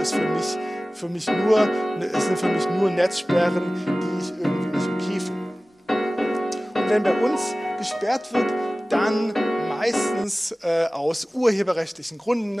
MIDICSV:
0, 0, Header, 1, 2, 480
1, 0, Start_track
1, 0, Key_signature, 6, "major"
1, 0, Tempo, 576923
1, 1060, Time_signature, 4, 2, 24, 8
1, 8519, End_track
2, 0, Start_track
2, 0, Title_t, "Grand piano"
2, 0, Program_c, 0, 0
2, 98, Note_on_c, 0, 56, 79
2, 100, Note_on_c, 0, 58, 73
2, 101, Note_on_c, 0, 61, 74
2, 103, Note_on_c, 0, 66, 90
2, 659, Note_off_c, 0, 56, 0
2, 660, Note_off_c, 0, 58, 0
2, 661, Note_off_c, 0, 61, 0
2, 661, Note_off_c, 0, 66, 0
2, 1057, Note_on_c, 0, 56, 83
2, 1059, Note_on_c, 0, 58, 73
2, 1060, Note_on_c, 0, 61, 73
2, 1060, Note_on_c, 0, 66, 90
2, 1199, Note_off_c, 0, 56, 0
2, 1199, Note_off_c, 0, 58, 0
2, 1200, Note_off_c, 0, 61, 0
2, 1200, Note_off_c, 0, 66, 0
2, 1297, Note_on_c, 0, 56, 82
2, 1298, Note_on_c, 0, 58, 77
2, 1299, Note_on_c, 0, 61, 78
2, 1301, Note_on_c, 0, 66, 91
2, 1578, Note_off_c, 0, 56, 0
2, 1579, Note_off_c, 0, 58, 0
2, 1580, Note_off_c, 0, 61, 0
2, 1580, Note_off_c, 0, 66, 0
2, 1778, Note_on_c, 0, 56, 87
2, 1779, Note_on_c, 0, 58, 80
2, 1780, Note_on_c, 0, 61, 77
2, 1782, Note_on_c, 0, 66, 92
2, 1919, Note_off_c, 0, 56, 0
2, 1920, Note_off_c, 0, 58, 0
2, 1920, Note_off_c, 0, 61, 0
2, 1921, Note_off_c, 0, 66, 0
2, 2016, Note_on_c, 0, 56, 80
2, 2018, Note_on_c, 0, 58, 70
2, 2020, Note_on_c, 0, 61, 73
2, 2021, Note_on_c, 0, 66, 87
2, 2578, Note_off_c, 0, 56, 0
2, 2579, Note_off_c, 0, 58, 0
2, 2580, Note_off_c, 0, 61, 0
2, 2580, Note_off_c, 0, 66, 0
2, 2737, Note_on_c, 0, 54, 84
2, 2738, Note_on_c, 0, 58, 76
2, 2741, Note_on_c, 0, 63, 82
2, 2742, Note_on_c, 0, 65, 96
2, 3123, Note_off_c, 0, 54, 0
2, 3123, Note_off_c, 0, 58, 0
2, 3124, Note_off_c, 0, 63, 0
2, 3125, Note_off_c, 0, 65, 0
2, 3216, Note_on_c, 0, 54, 84
2, 3218, Note_on_c, 0, 58, 75
2, 3220, Note_on_c, 0, 63, 78
2, 3221, Note_on_c, 0, 65, 89
2, 3498, Note_off_c, 0, 54, 0
2, 3499, Note_off_c, 0, 58, 0
2, 3500, Note_off_c, 0, 63, 0
2, 3501, Note_off_c, 0, 65, 0
2, 3695, Note_on_c, 0, 54, 84
2, 3698, Note_on_c, 0, 58, 80
2, 3698, Note_on_c, 0, 63, 80
2, 3700, Note_on_c, 0, 65, 92
2, 3838, Note_off_c, 0, 54, 0
2, 3839, Note_off_c, 0, 58, 0
2, 3839, Note_off_c, 0, 63, 0
2, 3840, Note_off_c, 0, 65, 0
2, 3938, Note_on_c, 0, 54, 81
2, 3940, Note_on_c, 0, 58, 74
2, 3941, Note_on_c, 0, 63, 71
2, 3942, Note_on_c, 0, 65, 88
2, 4499, Note_off_c, 0, 54, 0
2, 4500, Note_off_c, 0, 58, 0
2, 4500, Note_off_c, 0, 63, 0
2, 4501, Note_off_c, 0, 65, 0
2, 4897, Note_on_c, 0, 56, 83
2, 4898, Note_on_c, 0, 58, 74
2, 4899, Note_on_c, 0, 61, 78
2, 4901, Note_on_c, 0, 66, 93
2, 5038, Note_off_c, 0, 56, 0
2, 5039, Note_off_c, 0, 58, 0
2, 5040, Note_off_c, 0, 61, 0
2, 5040, Note_off_c, 0, 66, 0
2, 5138, Note_on_c, 0, 56, 77
2, 5139, Note_on_c, 0, 58, 76
2, 5140, Note_on_c, 0, 61, 74
2, 5142, Note_on_c, 0, 66, 88
2, 5419, Note_off_c, 0, 56, 0
2, 5419, Note_off_c, 0, 58, 0
2, 5420, Note_off_c, 0, 61, 0
2, 5421, Note_off_c, 0, 66, 0
2, 5618, Note_on_c, 0, 56, 85
2, 5618, Note_on_c, 0, 58, 79
2, 5619, Note_on_c, 0, 61, 78
2, 5621, Note_on_c, 0, 66, 93
2, 5759, Note_off_c, 0, 56, 0
2, 5759, Note_off_c, 0, 58, 0
2, 5760, Note_off_c, 0, 61, 0
2, 5760, Note_off_c, 0, 66, 0
2, 5858, Note_on_c, 0, 56, 82
2, 5860, Note_on_c, 0, 58, 72
2, 5861, Note_on_c, 0, 61, 70
2, 5863, Note_on_c, 0, 66, 92
2, 6099, Note_on_c, 0, 82, 72
2, 6323, Note_off_c, 0, 82, 0
2, 6340, Note_on_c, 0, 78, 69
2, 6419, Note_off_c, 0, 56, 0
2, 6420, Note_off_c, 0, 58, 0
2, 6420, Note_off_c, 0, 61, 0
2, 6421, Note_off_c, 0, 66, 0
2, 6563, Note_off_c, 0, 78, 0
2, 6580, Note_on_c, 0, 75, 70
2, 6803, Note_off_c, 0, 75, 0
2, 6940, Note_on_c, 0, 56, 77
2, 6941, Note_on_c, 0, 58, 68
2, 6942, Note_on_c, 0, 61, 70
2, 6943, Note_on_c, 0, 66, 83
2, 7220, Note_off_c, 0, 56, 0
2, 7220, Note_off_c, 0, 58, 0
2, 7221, Note_off_c, 0, 61, 0
2, 7222, Note_off_c, 0, 66, 0
2, 7419, Note_on_c, 0, 56, 80
2, 7421, Note_on_c, 0, 58, 75
2, 7422, Note_on_c, 0, 61, 75
2, 7423, Note_on_c, 0, 68, 87
2, 7630, Note_off_c, 0, 56, 0
2, 7630, Note_off_c, 0, 58, 0
2, 7631, Note_off_c, 0, 61, 0
2, 7632, Note_off_c, 0, 68, 0
2, 7779, Note_on_c, 0, 56, 89
2, 7782, Note_on_c, 0, 58, 82
2, 7782, Note_on_c, 0, 61, 83
2, 7785, Note_on_c, 0, 66, 99
2, 8060, Note_off_c, 0, 56, 0
2, 8061, Note_off_c, 0, 58, 0
2, 8061, Note_off_c, 0, 61, 0
2, 8062, Note_off_c, 0, 66, 0
2, 8261, Note_on_c, 0, 56, 81
2, 8262, Note_on_c, 0, 58, 72
2, 8263, Note_on_c, 0, 61, 75
2, 8264, Note_on_c, 0, 66, 90
2, 8470, Note_off_c, 0, 56, 0
2, 8471, Note_off_c, 0, 58, 0
2, 8472, Note_off_c, 0, 61, 0
2, 8472, Note_off_c, 0, 66, 0
2, 8519, End_track
0, 0, End_of_file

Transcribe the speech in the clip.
ist für mich für mich nur, es sind für mich nur Netzsperren, die ich irgendwie nicht okay finde. Und wenn bei uns gesperrt wird, dann meistens äh, aus urheberrechtlichen Gründen.